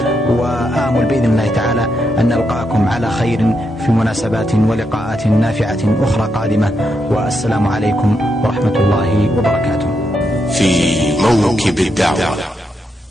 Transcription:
Already playing: D2 B2 D3 B3 B4 C#5 E5 F#5 G5
0.05 G4 D5
0.25 E2
0.59 B2
0.76 E5
0.94 D3 D5
1.30 G3
1.47 C#5
1.64 B2 C#5
1.99 D3 D5
2.34 E2 C#5 E5
2.70 C#3 F#5
3.06 E3 G5
3.42 C#4 F#5
3.79 C#3 G5
4.17 E3 B4
4.37 F#4 C#5
4.56 D2
4.93 A2
5.13 E5
5.31 D3 D5
5.69 F#3
5.87 C#5
6.07 A2 C#5
6.42 D3 D5
6.79 D2 B4 E5
7.14 B2 F#5
7.49 D3 G5
7.83 B3 F#5
8.20 B2 G5
8.56 D3 B4
8.75 G4 C#5
8.94 E2
9.29 B2
9.44 E5
9.64 D3
9.98 G3
10.14 D5
10.32 B2
10.49 E5
10.56 D5
10.65 D3 C#5
10.73 D5
10.83 C#5
11.00 D2 F#4 D5
11.37 A2
11.72 D3
12.09 F#3
12.38 C#5

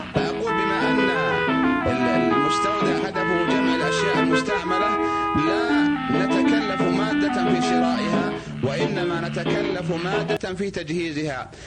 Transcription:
0.14 E1 B3 E4 G#4, high conga, low conga, short guiro
0.32 short guiro
0.47 A1 E4 A4, long guiro
0.80 C4 E4 A4 B4, high conga, short guiro
0.96 G#4 B4, short guiro
1.13 E2 A4 C5, long guiro
1.31 G#4 B4
1.47 A1 C4 E4 A4, high conga, short guiro
1.63 D4 F4, short guiro
1.80 E1 B3 E4, long guiro
1.97 B3 E4
2.13 B3 E4 G#4, high conga, short guiro
2.30 E4 G#4, low conga, short guiro
2.47 B1, long guiro
2.80 E1 B3 E4 G#4, high conga, low conga, short guiro
2.97 short guiro
3.14 A1 E4 A4, long guiro
3.47 C4 E4 A4 B4, high conga, short guiro
3.64 short guiro
3.81 E2 A4 C5, long guiro
3.98 G#4 B4
4.13 A1 C4 E4 A4, high conga, short guiro
4.30 A4 C5, short guiro
4.46 G#4 B4
4.63 E4
4.68 G#4
4.80 B3 E4 G#4
4.97 E4 G#4
5.46 B3 E4 G#4
5.69 D4
5.80 A1, high conga, long guiro
5.95 C4
6.12 C4 E4 A4, high conga, short guiro
6.29 C4 E4 A4, short guiro
6.45 A1 D4, high conga, long guiro
6.60 C4
6.79 E2 C4 E4 A4, high conga, short guiro
6.94 C4, short guiro
7.10 E1 D4, high conga, long guiro
7.28 B3
7.45 B3 E4 G#4, high conga, short guiro
7.62 B3 E4 G#4, short guiro
7.79 E1, high conga, long guiro
7.95 G#3
8.12 B1 B3 E4 G#4, high conga, low conga, short guiro
8.30 short guiro
8.46 D2, high conga, long guiro
8.79 D4 F4 A4, high conga, short guiro
8.95 D4 F4 C5, short guiro
9.12 D2, high conga, long guiro
9.45 A1 D4 F4 G#4, high conga, short guiro
9.63 short guiro
9.78 E2, high conga, long guiro
10.12 B3 E4 G#4, high conga, short guiro
10.28 B3 E4 G#4, short guiro

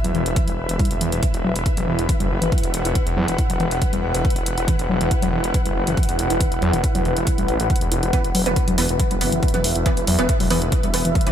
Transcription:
Already playing: E4 B4 E5
0.04 E1 F#3, closed hi-hat
0.15 E1 E3, closed hi-hat
0.26 E1, closed hi-hat
0.36 E3, kick, closed hi-hat
0.47 E1 G3, closed hi-hat
0.58 E1
0.69 E1 E3, closed hi-hat
0.79 G3, kick, closed hi-hat
0.85 closed hi-hat
0.91 E1, closed hi-hat
1.01 E1 E3, closed hi-hat
1.12 E1 E3, closed hi-hat
1.23 E3, kick, closed hi-hat
1.34 E1, closed hi-hat
1.44 E1 F#3
1.55 E1 E3, closed hi-hat
1.66 kick, closed hi-hat
1.74 E1 F#3 F#5, closed hi-hat
1.87 E1 E3
1.99 E1, closed hi-hat
2.09 E3, kick, closed hi-hat
2.20 F#1 G3, closed hi-hat
2.30 F#1
2.42 F#1 E3, closed hi-hat
2.52 E3, kick, closed hi-hat
2.58 closed hi-hat
2.63 E1, closed hi-hat
2.74 E1 E4, closed hi-hat
2.85 E1 E4, closed hi-hat
2.95 E3, kick, closed hi-hat
3.06 E1, closed hi-hat
3.17 E2 F#3
3.28 E1 E3, closed hi-hat
3.38 kick, closed hi-hat
3.50 E1 F#3, closed hi-hat
3.60 E1 E3, closed hi-hat
3.71 E1, closed hi-hat
3.81 E3, kick, closed hi-hat
3.93 E1 G3, closed hi-hat
4.03 E1
4.14 E1 E3, closed hi-hat
4.25 kick, closed hi-hat
4.30 closed hi-hat
4.36 E1, closed hi-hat
4.46 E1 E4, closed hi-hat
4.58 E1 E4, closed hi-hat
4.68 E3, kick, closed hi-hat
4.79 E1, closed hi-hat
4.89 E1 F#3
5.01 E1 E3, closed hi-hat
5.11 kick, closed hi-hat
5.22 E1 F#3, closed hi-hat
5.32 E1 E3
5.44 E1, closed hi-hat
5.54 E3, kick, closed hi-hat
5.65 F#1 G3, closed hi-hat
5.76 F#1
5.87 F#1 E3, closed hi-hat
5.97 E3, kick, closed hi-hat
6.03 closed hi-hat
6.09 E1, closed hi-hat
6.19 E1 E4, closed hi-hat
6.30 E1 E4, closed hi-hat
6.40 E3, kick, closed hi-hat
6.52 E1, closed hi-hat
6.62 E2 F#3, closed hi-hat
6.73 E1 E3, closed hi-hat
6.84 kick, closed hi-hat
6.95 E1 F#3, closed hi-hat
7.05 E1 E3, closed hi-hat
7.16 E1, closed hi-hat
7.27 E3, kick, closed hi-hat
7.38 A1 G3, closed hi-hat
7.48 A1, closed hi-hat
7.60 A1 E3, closed hi-hat
7.70 E3, kick, closed hi-hat
7.76 closed hi-hat
7.81 E1, closed hi-hat
7.92 E1 E4, closed hi-hat
8.03 E1 E4, closed hi-hat
8.13 E3 B3 B4, kick, closed hi-hat
8.24 E1, closed hi-hat
8.35 E1 F#3, open hi-hat
8.46 E1 E3 B3 B4, closed hi-hat
8.56 kick, closed hi-hat
8.64 E1 F#3 E5, closed hi-hat
8.78 E1 E3 B3 B4, open hi-hat
8.89 E1, closed hi-hat
8.99 E3, kick, closed hi-hat
9.11 F#1 G3, closed hi-hat
9.21 F#1 E3 B3 B4, open hi-hat
9.32 F#1 E3, closed hi-hat
9.43 E3, kick, closed hi-hat
9.48 closed hi-hat
9.54 E1 E3 F#3 B3 B4, closed hi-hat
9.64 E1 E4, open hi-hat
9.75 E1 E4, closed hi-hat
9.86 E3 B3 B4, kick, closed hi-hat
9.97 E1, closed hi-hat
10.07 E2 F#3, open hi-hat
10.19 E1 E3 B3 B4, closed hi-hat
10.29 kick, closed hi-hat
10.40 E1 F#3, open hi-hat
10.50 E1 E3 B3 B4, open hi-hat
10.62 E1, closed hi-hat
10.72 E3, kick, closed hi-hat
10.83 E1 G3, closed hi-hat
10.94 E1 E3 B3 B4, open hi-hat
11.05 E1 E3, closed hi-hat
11.15 kick, closed hi-hat
11.21 closed hi-hat
11.27 E1 E3 F#3 B3 B4, closed hi-hat

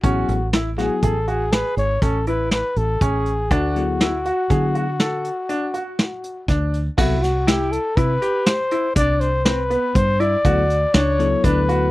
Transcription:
0.04 A1 F#3 B3 C#4 E4 F#4 G#4, kick, closed hi-hat
0.29 A1, closed hi-hat
0.53 E4, snare, closed hi-hat
0.78 F#3 B3 E4 F#4 G#4, snare, closed hi-hat
1.03 A1 G#4 A4, kick, closed hi-hat
1.28 F#4 G#4, closed hi-hat
1.52 G#4 B4, snare, closed hi-hat
1.77 G#1 C#5, closed hi-hat
2.02 A1 C#4 A4, kick, closed hi-hat
2.26 E4 B4, closed hi-hat
2.51 B4, snare, closed hi-hat
2.76 A1 A4, closed hi-hat
3.01 A1 C#4 G#4, kick, closed hi-hat
3.26 closed hi-hat
3.51 D2 D4 F#4, kick, closed hi-hat
3.76 F#3 B3 E4 G#4, closed hi-hat
4.01 E4, snare, closed hi-hat
4.25 F#4, closed hi-hat
4.50 D3 F#3 B3 E4 G#4, kick, closed hi-hat
4.75 F#4, closed hi-hat
5.00 A4, snare, closed hi-hat
5.24 closed hi-hat
5.49 D4, closed hi-hat
5.74 F#4, closed hi-hat
5.99 snare, closed hi-hat
6.24 closed hi-hat
6.48 D2 D4, kick, snare, closed hi-hat
6.74 closed hi-hat
6.98 C2 F#3 B3 E4 F#4 A4, kick, crash
7.22 F#4, snare, closed hi-hat
7.47 E4 G4, snare, closed hi-hat
7.72 A4, closed hi-hat
7.96 C3 E4 B4, kick, closed hi-hat
8.22 G4, closed hi-hat
8.46 C5, snare, closed hi-hat
8.71 E4, closed hi-hat
8.96 C2 D4 D5, kick, closed hi-hat
9.20 C5, closed hi-hat
9.45 C4 B4, snare, closed hi-hat
9.70 B3, closed hi-hat
9.95 G2 C5, kick, closed hi-hat
10.20 E4 D5, closed hi-hat
10.45 D2 F#3 B3 E4 F#4 A4, kick, closed hi-hat
10.70 closed hi-hat
10.94 C#2 D4 C#5, snare, closed hi-hat
11.19 F#3 B3 E4 A4, closed hi-hat
11.44 D2 D4 B4, kick, closed hi-hat
11.69 F#4, closed hi-hat

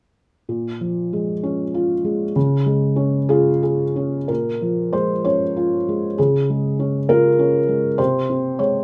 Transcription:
0.49 A#2
0.81 F3
1.13 G#3
1.43 C#4
1.74 F4
2.04 G#3
2.36 C#3
2.66 G#3
2.96 C#4
3.29 F4 G#4
3.63 G#4
3.96 C#4
4.28 A#2 A#4
4.62 F3
4.93 G#3 C5
5.25 C#4 C#5
5.56 F4
5.88 G#3
6.18 C#3 G#4
6.50 G#3
6.79 C#4
7.09 F4 A#4
7.39 C#4
7.69 G#3
7.98 C3 C5
8.30 C4
8.59 G#3 C#5

